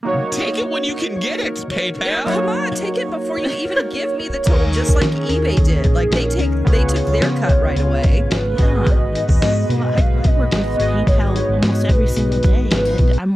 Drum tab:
CC |----------------|----------------|x---------------|----------------|
HH |----------------|----------------|x-x-x-x-x-x-x-x-|x-x-x-x-x-x-x-x-|
SD |----------------|----------------|----o-------o---|----o-------o---|
BD |----------------|----------------|o--o----o-o-----|o-----o---o---o-|

CC |----------------|----------------|
HH |x-x-x-x-x-x-x-x-|x-x-x-x-xxx-x-xx|
SD |----o-------o---|----o-------o---|
BD |o--o----o-o-----|o-----o---o---o-|